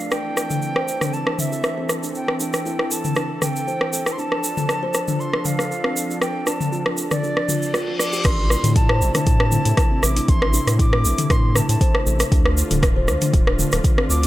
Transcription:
Already playing: flute F5
0.11 analog synth pad E3 C4 A4, kalimba D4, flute G5, cross-stick, shaker
0.37 cross-stick, shaker
0.50 kalimba A4, mid tom, shaker
0.62 shaker
0.76 kalimba C5, cross-stick
0.88 shaker
1.01 kalimba D4, cross-stick, mid tom, shaker
1.13 flute A5, shaker
1.27 kalimba D4, cross-stick
1.39 flute E5, mid tom, shaker
1.52 kalimba A4, shaker
1.63 cross-stick, shaker
1.78 kalimba C4
1.89 cross-stick, shaker
2.03 kalimba D4, shaker
2.15 flute G5, shaker
2.28 cross-stick
2.40 kalimba D4, flute G5, shaker
2.53 cross-stick, shaker
2.66 kalimba E4, shaker
2.79 cross-stick
2.91 kalimba A4, flute A5, shaker
3.04 mid tom, shaker
3.15 kalimba D4, cross-stick, shaker
3.42 kalimba A4, flute G5, cross-stick, mid tom, shaker
3.56 shaker
3.67 kalimba C5, shaker
3.81 cross-stick
3.93 kalimba A4, shaker
4.06 cross-stick, shaker
4.12 flute C6
4.18 analog synth pad F3 D4, kalimba D4, flute A5, shaker
4.32 cross-stick
4.44 shaker
4.57 kalimba A4, mid tom, shaker
4.69 cross-stick, shaker
4.83 kalimba C5
4.94 cross-stick, shaker
5.08 kalimba D4, mid tom, shaker
5.20 flute C6, shaker
5.33 kalimba D4, cross-stick
5.45 flute F5, mid tom, shaker
5.59 kalimba A4, cross-stick, shaker
5.72 shaker
5.84 kalimba C4, cross-stick
5.96 shaker
6.10 kalimba D4, shaker
6.21 flute G5, cross-stick, shaker
6.47 kalimba D4, flute A5, cross-stick, shaker
6.61 mid tom, shaker
6.72 kalimba F4, shaker
6.86 cross-stick
6.97 kalimba A4, shaker
7.11 flute D5, cross-stick, mid tom, shaker
7.23 kalimba D4, reverse cymbal, shaker
7.37 cross-stick
7.49 kalimba F4, mid tom, shaker
7.62 shaker
7.74 kalimba F4, cross-stick, shaker
7.88 kalimba F4
7.99 kalimba D5, flute D6, cross-stick, shaker
8.13 kalimba G4, shaker
8.25 analog synth bass A1, analog synth pad C3 A3 E4, kalimba D4, flute C6, kick, cross-stick, closed hi-hat, crash, shaker
8.50 cross-stick, shaker
8.64 analog synth bass A2, kalimba A4, closed hi-hat, mid tom, shaker
8.76 flute A5, kick, closed hi-hat, shaker
8.89 kalimba C5, cross-stick
9.01 analog synth bass A1, shaker
9.15 kalimba D4, flute A5, cross-stick, closed hi-hat, mid tom, shaker
9.27 analog synth bass A2, kick, closed hi-hat, shaker
9.40 kalimba D4, cross-stick
9.52 mid tom, shaker
9.65 analog synth bass A2, kalimba A4, closed hi-hat, shaker
9.77 kick, cross-stick, closed hi-hat, shaker
9.91 kalimba C4
10.03 analog synth bass A1, flute D6, cross-stick, shaker
10.17 kalimba D4, closed hi-hat, shaker
10.28 analog synth bass A1, flute C6, kick, closed hi-hat, shaker
10.42 cross-stick
10.54 kalimba D4, shaker
10.67 analog synth bass A2, cross-stick, closed hi-hat, shaker
10.79 kalimba E4, flute D6, kick, closed hi-hat, shaker
10.93 cross-stick
11.05 analog synth bass A1, kalimba A4, shaker
11.18 closed hi-hat, mid tom, shaker
11.30 analog synth bass A2, kalimba D4, flute C6, kick, cross-stick, closed hi-hat, shaker
11.55 kalimba A4, flute A5, cross-stick, mid tom, shaker
11.69 analog synth bass A2, flute A5, closed hi-hat, shaker
11.81 kalimba C5, kick, closed hi-hat, shaker
11.95 cross-stick
12.06 analog synth bass A1, kalimba A4, shaker
12.20 cross-stick, closed hi-hat, shaker
12.32 analog synth bass D2, analog synth pad D3 F4, kalimba D4, kick, closed hi-hat, shaker
12.45 cross-stick
12.57 shaker
12.71 analog synth bass D1, kalimba A4, closed hi-hat, mid tom, shaker
12.83 kick, cross-stick, closed hi-hat, shaker
12.96 kalimba C5
13.08 analog synth bass D2, cross-stick, shaker
13.22 kalimba D4, closed hi-hat, mid tom, shaker
13.33 analog synth bass D1, kick, closed hi-hat, shaker
13.47 kalimba D4, cross-stick
13.59 mid tom, shaker
13.72 analog synth bass D1, kalimba A4, cross-stick, closed hi-hat, shaker
13.84 kick, closed hi-hat, shaker
13.98 kalimba C4, cross-stick
14.09 analog synth bass D2, flute D6, shaker
14.23 closed hi-hat, shaker

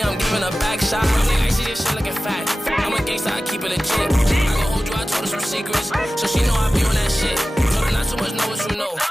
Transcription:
0.03 grand piano A#1 A#2 D4 G4 G#4 C5, tonewheel organ A#2 G#3 D4 D5, kick, closed hi-hat, tambourine
0.32 snare, closed hi-hat, tambourine
0.52 grand piano D4 G4 G#4 C5, tonewheel organ C5, clap, closed hi-hat, tambourine
0.81 grand piano D4 G4 G#4 A#4, kick, snare, closed hi-hat, tambourine
1.01 tonewheel organ A#4, kick, snare, tambourine
1.16 snare
1.30 tambourine
1.41 high tom
1.50 horn section C4 D4 G4, alto saxophone G4, kick, clap, mid tom, tambourine
1.79 floor tom, tambourine
1.90 floor tom
1.99 grand piano G#1 G#2 C4 G#4 A#4 G5, tonewheel organ G#3 C4 A#4 G5, string section A#3 C4 G5, horn section C4 D#4 G#4, alto saxophone G#4, kick, closed hi-hat
2.29 snare, closed hi-hat
2.50 closed hi-hat
2.78 horn section A#4, alto saxophone A#4, kick, snare, closed hi-hat
2.98 grand piano G#1 G#2 D#4 F4 G#4 A#4, string section D#3 B3 F4, tonewheel organ F3 B3 D#4 G#4, horn section D#4 F4 B4, alto saxophone B4, kick, closed hi-hat
3.05 grand piano B4
3.27 snare, closed hi-hat
3.48 closed hi-hat
3.77 horn section B4, alto saxophone B4, kick, snare, closed hi-hat
3.97 grand piano G1 G2 D#3 F4 F#4 D5, tonewheel organ G2 D#3 F3 F#4 D5, string section G3 D5, horn section D4 D#4 A#4, alto saxophone A#4, kick, closed hi-hat
4.03 tonewheel organ G4, grand piano G4
4.26 snare, closed hi-hat
4.47 alto saxophone G4, horn section G4, closed hi-hat
4.75 horn section B3 F4 G#4, alto saxophone G#4, kick, snare, closed hi-hat
4.96 grand piano G1 G2 F4 G4 G#4 B4, string section F3 B3 G5, tonewheel organ G3 G#3 B3 F4, kick, closed hi-hat
5.25 alto saxophone G#4, horn section G#4, snare, closed hi-hat
5.46 alto saxophone G4, horn section G4, closed hi-hat
5.75 alto saxophone G#4, horn section G#4, kick, snare, closed hi-hat
5.95 grand piano C2 C3 D#3 A#4 C5 D5, tonewheel organ D#3 C4 A#4 D5, string section D#3 A#3 C4 D5, horn section D4 D#4 A#4, alto saxophone A#4, kick, closed hi-hat
6.24 snare, closed hi-hat
6.44 horn section D#4 G4 C5, alto saxophone C5, closed hi-hat
6.73 alto saxophone G4, kick, snare, closed hi-hat
6.94 horn section A#3 D#4 G4, grand piano D#4 A#4 C5 D5, kick, closed hi-hat
7.23 horn section A#4, alto saxophone A#4, snare, closed hi-hat
7.43 horn section A#4, alto saxophone A#4, closed hi-hat
7.71 horn section D4 F4 A#4, alto saxophone A#4, kick, snare, closed hi-hat
7.91 grand piano A#1 A#2 C#4 G4 G#4 C5, tonewheel organ D3 G#3 A#3 C4 G5, string section G#3 C4 G5, kick, closed hi-hat
7.98 grand piano D4
8.21 snare, closed hi-hat
8.43 closed hi-hat
8.70 kick, snare, closed hi-hat

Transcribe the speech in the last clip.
I'm giving a back shot. I'm like, I see your shit looking fat. I'm a gangster, I keep it legit. I gon' hold you, I told her some secrets. So she know I be on that shit. Told her not too much, know what you know.